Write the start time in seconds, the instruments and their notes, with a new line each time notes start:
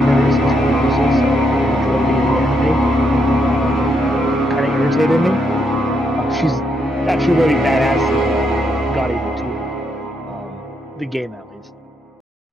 Already playing: synth drone C#2 G#2, cello section C#3 B3 E4 G#4
6.40 synth drone C#2 G#2, cello section C#3
6.61 cello section B3
6.80 cello section E4
6.95 cello section G#4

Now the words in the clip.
her essentially be useless for the majority of the anime. Um, kind of irritated me. Um, she's actually really badass in God Eater too, though. Um, the game at least.